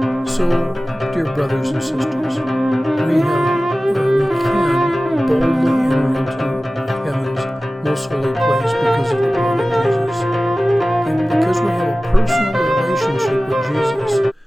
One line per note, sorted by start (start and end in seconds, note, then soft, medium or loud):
0.00 0.22 C3 medium
0.00 0.22 G3 medium
0.00 0.45 C4 medium
0.26 0.36 C3 medium
0.26 0.37 G3 medium
0.39 0.49 C3 medium
0.39 0.49 G3 medium
0.50 0.71 C3 medium
0.50 0.71 G3 loud
0.75 0.85 C3 medium
0.75 0.86 G3 medium
0.87 0.97 C3 medium
0.87 0.98 G3 medium
1.00 1.20 C3 loud
1.00 1.21 G3 loud
1.25 1.35 C3 medium
1.25 1.36 G3 medium
1.37 1.47 C3 medium
1.37 1.48 G3 medium
1.49 1.69 C3 medium
1.49 1.69 G3 medium
1.62 1.72 C4 medium
1.70 1.94 C3 medium
1.70 1.81 D#4 medium
1.76 1.94 G3 medium
1.80 1.88 C4 medium
1.87 1.95 D#4 medium
1.94 2.05 C4 medium
1.98 2.18 C3 medium
1.98 2.19 G3 medium
2.03 2.13 D#4 medium
2.11 2.21 C4 medium
2.19 2.29 D#4 medium
2.23 2.33 C3 medium
2.23 2.34 G3 medium
2.23 2.36 C4 medium
2.35 2.45 C3 medium
2.35 2.46 G3 medium
2.35 2.44 D#4 medium
2.43 2.85 C4 medium
2.47 2.67 C3 medium
2.47 2.68 G3 medium
2.71 2.82 C3 medium
2.71 2.82 G3 medium
2.84 2.94 C3 medium
2.84 2.95 G3 medium
2.84 3.08 D#4 medium
2.97 3.17 C3 medium
2.97 3.18 G3 loud
3.09 3.74 F4 loud
3.22 3.31 C3 medium
3.22 3.32 G3 medium
3.34 3.43 C3 medium
3.34 3.44 G3 medium
3.45 3.65 C3 medium
3.45 3.66 G3 loud
3.70 3.90 C3 medium
3.70 3.91 G3 medium
3.70 3.95 G4 medium
3.95 4.15 C3 medium
3.95 4.15 G3 medium
3.95 4.32 G4 medium
4.19 4.29 C3 medium
4.19 4.30 G3 medium
4.31 4.42 C3 medium
4.31 4.42 G3 medium
4.31 5.07 F4 loud
4.44 4.64 C3 medium
4.44 4.64 G3 medium
4.68 4.78 C3 medium
4.68 4.79 G3 medium
4.81 4.90 C3 medium
4.81 4.91 G3 medium
4.93 5.13 C3 medium
4.93 5.13 G3 medium
5.06 6.76 C4 medium
5.17 5.27 C3 medium
5.17 5.28 G3 medium
5.29 5.39 C3 medium
5.29 5.40 G3 medium
5.41 5.61 C3 medium
5.41 5.62 G3 loud
5.65 5.86 C3 medium
5.65 5.86 G3 medium
5.91 6.11 C3 medium
5.91 6.11 G3 loud
6.15 6.25 C3 medium
6.15 6.26 G3 medium
6.26 6.37 C3 medium
6.26 6.38 G3 medium
6.39 6.59 C3 loud
6.39 6.60 G3 loud
6.63 6.74 C3 medium
6.63 6.75 G3 medium
6.76 6.86 C3 medium
6.76 6.87 G3 medium
6.88 7.08 C3 loud
6.88 7.09 G3 loud
7.12 7.23 C3 medium
7.12 7.23 G3 medium
7.24 7.35 C3 medium
7.24 7.36 G3 medium
7.36 7.57 C3 loud
7.36 7.58 G3 loud
7.61 7.82 C3 medium
7.61 7.82 G3 medium
7.86 8.06 C3 medium
7.86 8.07 G3 loud
8.10 8.21 C3 medium
8.10 8.22 G3 medium
8.23 8.33 C3 medium
8.23 8.34 G3 medium
8.35 8.55 A#2 medium
8.35 8.56 F3 medium
8.40 8.61 C5 loud
8.60 8.70 A#2 medium
8.60 8.71 F3 medium
8.60 9.14 A#4 loud
8.73 8.83 A#2 medium
8.73 8.84 F3 medium
8.85 9.05 A#2 medium
8.85 9.05 F3 medium
9.09 9.19 A#2 medium
9.09 9.20 F3 medium
9.09 9.38 G4 medium
9.22 9.32 A#2 medium
9.22 9.32 F3 medium
9.33 9.53 A#2 medium
9.33 9.54 F3 loud
9.33 9.61 F4 medium
9.57 9.68 A#2 medium
9.57 9.69 F3 medium
9.57 9.86 A#4 medium
9.70 9.80 A#2 medium
9.70 9.81 F3 medium
9.83 10.03 A#2 medium
9.83 10.04 F3 medium
9.83 10.02 G4 medium
10.02 10.09 G4 medium
10.08 10.17 A#2 medium
10.08 10.18 F3 medium
10.08 10.58 F4 medium
10.19 10.30 A#2 medium
10.19 10.30 F3 medium
10.32 10.52 A#2 medium
10.32 10.53 F3 medium
10.57 10.67 A#2 medium
10.57 10.67 F3 medium
10.57 10.81 G4 medium
10.69 10.79 A#2 medium
10.69 10.79 F3 medium
10.80 11.00 A#2 medium
10.80 11.01 F3 loud
10.80 11.08 F4 medium
11.05 11.15 A#2 medium
11.05 11.16 F3 medium
11.05 11.31 D#4 medium
11.18 11.28 A#2 medium
11.18 11.28 F3 medium
11.30 11.50 A#2 medium
11.30 11.50 F3 loud
11.30 12.01 F4 medium
11.55 11.65 A#2 medium
11.55 11.65 F3 medium
11.66 11.76 A#2 medium
11.66 11.77 F3 medium
11.78 11.98 A#2 medium
11.78 11.99 F3 medium
12.03 12.13 A#2 medium
12.03 12.14 F3 medium
12.16 12.26 A#2 medium
12.16 12.26 F3 medium
12.28 12.48 C3 medium
12.28 12.49 G3 loud
12.28 12.51 F5 loud
12.53 12.63 C3 medium
12.53 12.63 G3 medium
12.53 13.02 C5 loud
12.65 12.75 C3 medium
12.65 12.75 G3 medium
12.77 12.97 C3 medium
12.77 12.97 G3 medium
13.01 13.12 C3 medium
13.01 13.12 G3 medium
13.01 13.27 A#4 medium
13.14 13.24 C3 medium
13.14 13.25 G3 medium
13.26 13.46 C3 medium
13.26 13.47 G3 loud
13.26 13.53 G4 medium
13.50 13.60 C3 medium
13.50 13.61 G3 medium
13.50 13.73 C5 medium
13.63 13.73 C3 medium
13.63 13.74 G3 medium
13.74 13.94 C3 medium
13.74 13.95 G3 medium
13.74 13.97 A#4 medium
13.98 14.09 C3 medium
13.98 14.10 G3 medium
13.98 14.32 G4 medium
14.11 14.21 C3 medium
14.11 14.22 G3 medium
14.23 14.32 C3 medium
14.23 14.32 G3 medium